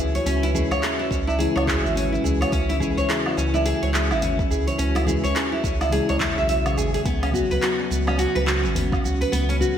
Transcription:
Already playing: C#2 C#3 E3 G#3 C#4 E4 F#4 G#4 B4 E5
0.15 C#5, open hi-hat, shaker
0.26 C#2 C#4, open hi-hat, shaker
0.43 E4, open hi-hat
0.54 C#3 E3 G#3 C#4 E4 G#4, tabla ge, shaker
0.71 C#2 C#5, open hi-hat, low woodblock, shaker
0.83 G#4, clap, open hi-hat, shaker
0.99 E4, tabla tin
1.10 C#2 C#4, kick, tabla tin, shaker
1.27 E4, tabla na, shaker
1.37 C#3 E3 G#3 C#4 E4 G#4, open hi-hat, shaker
1.56 C#2 C#5, open hi-hat, tabla na, low woodblock
1.67 G#4, kick, clap, tabla ge, shaker
1.84 G#1 E4, shaker
1.95 C#4, open hi-hat, shaker
2.12 E4, shaker
2.24 C#2 G#4, tabla tin, tabla ge, shaker
2.41 C#5, open hi-hat, tabla na, low woodblock, shaker
2.52 C#2 C#4, kick, open hi-hat, shaker
2.69 E4, open hi-hat
2.78 C#3 E3 G#3 C#4 G#4, kick, tabla ge, shaker
2.83 E4
2.97 C#2 C#5, open hi-hat, shaker
3.09 G#4, clap, open hi-hat, shaker
3.25 E4, tabla na, tabla tin, low woodblock
3.37 C#2 C#4, tabla tin, shaker
3.54 E4, tabla na, shaker
3.65 G#4, open hi-hat, shaker
3.83 C#2 C#5, open hi-hat
3.94 G#4, clap, shaker
4.11 G#1 E4, low woodblock, shaker
4.22 C#4, open hi-hat, tabla ge, shaker
4.39 E4, kick, shaker
4.50 C#2 G#4, tabla tin, tabla ge, shaker
4.67 C#5, open hi-hat, shaker
4.78 C#2 C#4, open hi-hat, shaker
4.95 E4, open hi-hat, low woodblock
5.06 C#3 E3 G#3 C#4 E4 G#4, tabla ge, shaker
5.24 C#2 C#5, open hi-hat, shaker
5.35 G#4, clap, open hi-hat, shaker
5.52 E4, tabla na, tabla tin
5.64 C#2 C#4, kick, tabla tin, shaker
5.81 E4, open hi-hat, tabla na, low woodblock, shaker
5.89 C#3 E3 G#3 C#4 G#4, open hi-hat, shaker
5.94 E4
6.09 C#2 C#5, open hi-hat, tabla na
6.20 E4, kick, clap, tabla ge, shaker
6.38 B1 E5, shaker
6.49 E5, open hi-hat, shaker
6.64 C#3 E3 G#3 C#4 G#4 C#5, open hi-hat, low woodblock, shaker
6.77 G#1 G#4, tabla tin, tabla ge, shaker
6.94 G#4, open hi-hat, tabla na, shaker
7.05 C#2 B3 C#4, kick, open hi-hat, shaker
7.23 C#4, open hi-hat, low woodblock
7.31 C#3 F#3 B3 C#4 F#4, kick, tabla ge, shaker
7.35 F#4
7.51 C#2 F#4 B4, open hi-hat, shaker
7.62 F#4, clap, open hi-hat, shaker
7.79 C#4, tabla na, tabla tin
7.90 C#2 B3, shaker
8.07 C#4, tabla na, low woodblock, shaker
8.18 F#4, open hi-hat, shaker
8.35 C#2 B4, open hi-hat
8.47 F#4, clap, tabla tin, shaker
8.64 G#1 C#4, shaker
8.75 B3, open hi-hat, tabla ge, shaker
8.92 C#4, kick, low woodblock, shaker
9.03 C#2 F#4, tabla tin, tabla ge, shaker
9.21 B4, open hi-hat, shaker
9.32 C#2 B3, open hi-hat, shaker
9.49 C#4, open hi-hat
9.59 C#3 F#3 B3 C#4 F#4, tabla ge, shaker

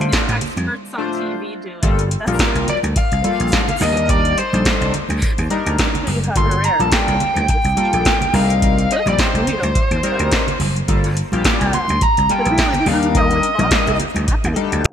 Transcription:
Already playing: A3 D4 F4 C5
0.00 D3, closed hi-hat, high conga
0.12 kick, snare, closed hi-hat
0.28 A2, closed hi-hat, muted conga
0.41 closed hi-hat, low conga
0.56 F2, closed hi-hat, high conga
0.98 A3 D4 F4 C5
1.82 G1 G3 A#3 F4 A4, kick, closed hi-hat, muted conga
1.99 closed hi-hat, muted conga
2.11 closed hi-hat
2.27 A#1 G3 A#3 F4 A4, closed hi-hat, high conga
2.34 A#4
2.39 kick, snare, closed hi-hat
2.55 C2, closed hi-hat
2.68 D5, closed hi-hat, low conga
2.83 D2, closed hi-hat, high conga
2.96 F5, kick, closed hi-hat, muted conga
3.12 C2, closed hi-hat
3.24 G3 A#3 F4 A4, closed hi-hat, high conga
3.40 A#1, closed hi-hat
3.52 kick, snare, closed hi-hat, high conga
3.68 closed hi-hat, muted conga, low conga
3.80 D#2 G3 D4 D#4 A#4 D#5, open hi-hat, high conga, low conga
3.97 closed hi-hat
4.09 D5, kick, closed hi-hat, muted conga
4.25 closed hi-hat, muted conga
4.38 C5, closed hi-hat
4.53 A#1 G3 D4 D#4 A4, closed hi-hat, high conga
4.65 kick, snare, closed hi-hat, muted conga
4.81 C2, closed hi-hat, muted conga
4.94 closed hi-hat, low conga
5.09 D2, closed hi-hat, high conga
5.22 kick, closed hi-hat, muted conga
5.38 D#2, closed hi-hat, muted conga
5.50 G3 D4 D#4 A#4, closed hi-hat, high conga
5.66 D2, closed hi-hat
5.78 kick, snare, closed hi-hat, muted conga, high conga
5.95 closed hi-hat, muted conga, low conga
6.07 F#1, open hi-hat, high conga, low conga
6.24 closed hi-hat
6.35 G1 G3 A#3 F4 A4 C6, kick, closed hi-hat
6.51 closed hi-hat, muted conga
6.64 A#5, closed hi-hat
6.79 A#1 G3 A#3 F4 A4 A5, closed hi-hat, high conga
6.92 G5, kick, snare, closed hi-hat
7.08 C2, closed hi-hat
7.20 closed hi-hat, low conga
7.35 D2, closed hi-hat, high conga
7.48 G5, kick, closed hi-hat
7.65 C2, closed hi-hat
7.76 G3 A#3 F4 A4, closed hi-hat, high conga
7.93 A#1, closed hi-hat
8.05 kick, snare, closed hi-hat, muted conga, high conga
8.21 closed hi-hat, low conga
8.33 C2 G3 C4 D#4 A#4 F5, open hi-hat, high conga, low conga
8.50 closed hi-hat
8.62 kick, closed hi-hat
8.78 closed hi-hat
8.91 D#5, closed hi-hat
9.06 A#1 G3 C4 D#4 G4 D5, closed hi-hat, high conga
9.18 C5, kick, snare, closed hi-hat
9.34 C2, closed hi-hat
9.47 closed hi-hat, low conga
9.62 D2, closed hi-hat, high conga
9.75 kick, closed hi-hat, muted conga
9.91 D#2, closed hi-hat
10.03 G3 C4 D#4 A#4, closed hi-hat, high conga
10.19 D2, closed hi-hat
10.32 kick, snare, closed hi-hat
10.48 closed hi-hat, low conga
10.60 F#1, open hi-hat, high conga, low conga
10.76 closed hi-hat
10.88 G1 G3 A#3 F4 A4, kick, closed hi-hat, muted conga
11.04 closed hi-hat, muted conga
11.17 closed hi-hat
11.32 A#1 G3 A#3 F4 G4, closed hi-hat, high conga
11.44 kick, snare, closed hi-hat, muted conga
11.61 C2, closed hi-hat
11.73 C6, closed hi-hat, low conga
11.88 D2, closed hi-hat, high conga
12.01 A#5, kick, closed hi-hat, muted conga
12.17 C2, closed hi-hat
12.29 G3 A#3 F4 A4 G5, closed hi-hat, high conga
12.46 A#1, closed hi-hat
12.58 kick, snare, closed hi-hat, high conga
12.74 closed hi-hat, muted conga, low conga
12.86 D#2 G3 D4 D#4 A4 F5, open hi-hat, high conga, low conga
12.93 A#4
13.03 closed hi-hat
13.15 D#5, kick, closed hi-hat
13.30 closed hi-hat, muted conga
13.43 closed hi-hat
13.58 A#1 G3 A#3 D#4 A#4, closed hi-hat, high conga
13.71 kick, snare, closed hi-hat
13.87 C2, closed hi-hat, muted conga
14.00 closed hi-hat, low conga
14.15 D2, closed hi-hat, high conga
14.28 kick, closed hi-hat, muted conga
14.44 D#2, closed hi-hat, muted conga
14.56 G3 D4 D#4 A4, closed hi-hat, high conga
14.72 D2, closed hi-hat

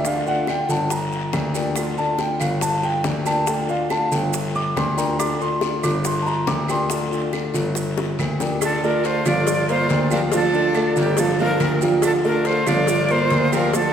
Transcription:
Already playing: D2
0.05 D3 A3 D4 F4 F5, high bongo, long guiro, maracas
0.26 A3 D4 F4 F#5, maracas
0.47 D3 A3 D4 F4 G5, high bongo, short guiro, claves, maracas
0.69 G1 A5, high bongo, short guiro, maracas
0.90 A#5, muted steel-string acoustic guitar stroke, high bongo, long guiro, maracas
1.12 maracas
1.33 D2 F3 A#3 D4 G4, high bongo, low bongo, short guiro, claves, maracas
1.54 F3 A#3 D4 G4, high bongo, short guiro, maracas
1.76 D3 A3 D4 F4, high bongo, long guiro, claves, maracas
1.97 A3 D4 F4 A5, maracas
2.18 D3 A3 D4 F4 G5, high bongo, short guiro, maracas
2.40 G1 F5, high bongo, short guiro, claves, maracas
2.61 A5, muted steel-string acoustic guitar stroke, high bongo, long guiro, maracas
2.83 G5, high bongo, maracas
3.04 D2 F3 A#3 D4 G4, high bongo, low bongo, short guiro, maracas
3.25 F3 A#3 D4 G4 A5, high bongo, short guiro, claves, maracas
3.47 D3 A3 D4 F4 G5, high bongo, long guiro, maracas
3.69 A3 D4 F4 F5, maracas
3.90 D3 A3 D4 F4 A5, high bongo, short guiro, claves, maracas
4.12 G1 G5, high bongo, short guiro, maracas
4.33 muted steel-string acoustic guitar stroke, high bongo, long guiro, maracas
4.55 D6, maracas
4.76 D2 F3 A#3 D4 G4 C6, high bongo, low bongo, short guiro, claves, maracas
4.97 F3 A#3 D4 G4 A#5, high bongo, short guiro, maracas
5.19 D3 A3 D4 F4 D6, high bongo, long guiro, claves, maracas
5.40 A3 D4 F4 C6, maracas
5.61 D3 A3 D4 F4, high bongo, short guiro, maracas
5.83 G1 D6, high bongo, short guiro, claves, maracas
6.04 C6, muted steel-string acoustic guitar stroke, high bongo, long guiro, maracas
6.22 A5
6.26 A#5, high bongo, maracas
6.47 D2 F3 A#3 D4 G4 D6, high bongo, low bongo, short guiro, maracas
6.68 F3 A#3 D4 G4 C6, high bongo, short guiro, claves, maracas
6.90 D3 A3 D4 F4, high bongo, long guiro, maracas
7.11 A3 D4 F4, maracas
7.32 D3 A3 D4 F4, high bongo, short guiro, claves, maracas
7.54 G1, high bongo, short guiro, maracas
7.75 muted steel-string acoustic guitar stroke, high bongo, long guiro, maracas
7.98 high bongo, maracas
8.19 D2 F3 A#3 D4 G4, short guiro, claves, maracas
8.40 F3 A#3 D4 G4, low bongo, short guiro, maracas
8.61 D3 A3 D4 F4 A4, cowbell, long guiro, claves, maracas
8.83 A3 D4 F4 A4 A#4 D5, maracas
9.04 D3 A3 D4 F4 C5, cowbell, short guiro, maracas
9.25 G1 F3 F4 D5 F5, cowbell, short guiro, claves, maracas
9.47 muted steel-string acoustic guitar stroke, cowbell, long guiro, maracas
9.69 A#3 F4 A#4 C5 D5, cowbell, maracas
9.89 D2 F3 A#3 D4 G4, cowbell, short guiro, maracas
10.11 F3 A#3 D4 F4 G4 A#4 F5, short guiro, claves, maracas
10.32 D3 F3 A3 D4 F4 A4 F5, cowbell, long guiro, maracas
10.53 A3 D4 F4, maracas
10.75 D3 A3 D4 F4 A4 D5, cowbell, short guiro, claves, maracas
10.96 G1 A#3 G4, short guiro, maracas
11.17 F3 D4 F4 A4 F5, muted steel-string acoustic guitar stroke, cowbell, long guiro, maracas
11.39 F3 D4 F4 A#4 F5, maracas
11.60 D2 F3 A#3 D4 G4, cowbell, short guiro, claves, maracas
11.81 F3 A#3 D4 F4 G4 F5, short guiro, maracas
12.02 D3 A3 D4 F4 A4, cowbell, long guiro, claves, maracas
12.24 A3 D4 F4 A4 A#4 D5, maracas
12.45 D3 A3 D4 F4 C5, cowbell, short guiro, maracas
12.66 G1 F3 F4 D5 F5, cowbell, short guiro, claves, maracas
12.87 muted steel-string acoustic guitar stroke, cowbell, long guiro, maracas
13.09 A#3 F4 A#4 C5 D5, cowbell, maracas
13.30 D2 F3 A#3 D4 G4, cowbell, short guiro, maracas
13.52 F3 A#3 D4 F4 G4 A#4 F5, short guiro, claves, maracas
13.72 D3 F3 A3 D4 F4 A4 F5, cowbell, long guiro, maracas

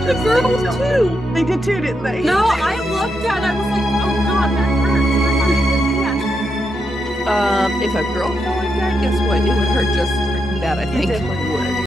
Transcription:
Already playing: F#1 F#3 C#4 F#4 F#5 F#6
0.14 B1 B3 D#4
0.41 A3 F#4
0.68 B3 D#4
0.95 A3 F#4
1.22 B3 D#4
1.49 A3 F#4
1.76 B3 D#4
2.03 A3 F#4
2.22 F#6
2.29 C#2 E3 G#3 E4 E5 E6
3.36 G#3 G#5 G#6
4.53 C#4 C#6 C#7
6.17 A3 A5 A6
6.72 C#2 G#3 B3 F4 B5 B6
8.36 A3 A5 A6
8.92 G#3 G#5 G#6
10.61 F3 F5 F6
11.21 F#1 F#3 B3 F#4 B5 B6

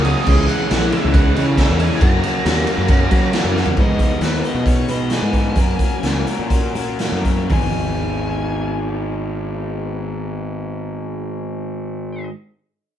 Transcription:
Already playing: C#2 C#3 A#3 F#4 C#5
0.02 F#3 A#3 C#4 F#4 D#5, ride
0.07 F#3 A#3 A#4
0.15 C#4 F#4 A#4, snare
0.26 C#2 C#3 E3 G#3 C#4 E4 G#4 C#5, kick, crash
0.47 G#3 C#4 E4 F#5, ride
0.60 C#4 E4 G#4
0.69 A#1 C#3 E3 G#3 C#4 E4 G#4 F#5, snare, ride
0.74 C#4
0.90 G#3 C#4 E5, ride
0.94 E3 G#3 E4 G#4
1.04 C#2 C#4 E4 G#4
1.13 C#3 E3 G#3 C#4 E4 G#4 F#5, kick, ride
1.17 G#3 C#4
1.24 C#4 E4 G#4
1.35 C#3 G#3 C#4 E4 G#4 F#5, ride
1.45 C#4 E4 G#4
1.56 C#3 E3 G#3 C#4 E4 E5, kick, snare, ride
1.70 E2
1.77 E3 G#3 C#4 E4 G#5, ride
1.82 G#4
1.89 C#4 E4 G#4, snare
1.99 F#2 C#3 F#3 A#3 C#4 F#4 C#5 A#5, kick, ride
2.03 C#4 A#4
2.23 F#3 A#3 C#4 F#4, ride
2.34 C#4 F#4 A#4
2.45 D#2 F#2 C#3 F#3 A#3 C#4 F#4 A#4, snare, ride
2.66 F#3 A#3 C#4 F#4, ride
2.70 A#4
2.78 F#2
2.88 F#2 C#3 F#3 A#3 C#4 F#4 A#4, kick, ride
2.99 C#4 F#4 A#4
3.10 F#3 C#4 F#4 A#4, kick, ride
3.22 C#4 F#4 A#4
3.31 C#3 F#3 A#3 C#4 F#4, snare, ride
3.35 C#4
3.44 F#2
3.55 F#3 A#3 C#4 F#4 A#4, snare
3.66 C#4 F#4 A#4, floor tom
3.77 G#2 D#3 G#3 B3 D#4 B4 D#5, kick, crash
3.99 D#5, kick, closed hi-hat
4.10 G#3 B3 D#4 B4
4.20 D#2 G#2 D#3 G#3 B3 D#4 B4, snare, closed hi-hat
4.34 snare
4.43 G#3 B3 D#4 B4 D#5, closed hi-hat
4.55 B2
4.66 C#5, kick, closed hi-hat
4.76 G#3 B3 D#4 B4
4.87 B2 G#3 B3 D#4 B4 D#5, closed hi-hat
5.09 G#2 D#3 G#3 B3 D#4 B4 G#5, snare, closed hi-hat
5.22 G#2 G#3 B3 D#4 B4
5.32 B3 D#4 B4, kick, closed hi-hat
5.45 G#3 B3 D#4 B4
5.56 F#2 F#3 A#3 C#4 F#4 A#4, kick, closed hi-hat
5.69 C#4 F#4 A#4
5.79 kick, closed hi-hat
5.93 C#4 F#4 A#4
6.03 C#2 F#3 C#4 F#4 A#4, snare, closed hi-hat
6.14 C#4 F#4 A#4
6.27 F#3 C#4 F#4 A#4, closed hi-hat
6.39 A#2
6.50 kick, closed hi-hat
6.64 C#4 F#4 A#4
6.75 A#2 F#3 C#4 F#4 A#4, closed hi-hat
6.79 A#4
6.99 F#3 A#3 C#4 F#4 A#4, snare, closed hi-hat
7.12 F#2 C#4 F#4 A#4
7.25 C#4 F#4 A#4, kick, closed hi-hat
7.38 C#4 F#4 A#4
7.48 G#1 G#2 G#3 B3 D#4 G#4, kick, floor tom, open hi-hat
7.52 D#3 G#3 G#5
7.56 B3 D#4
7.60 G#4

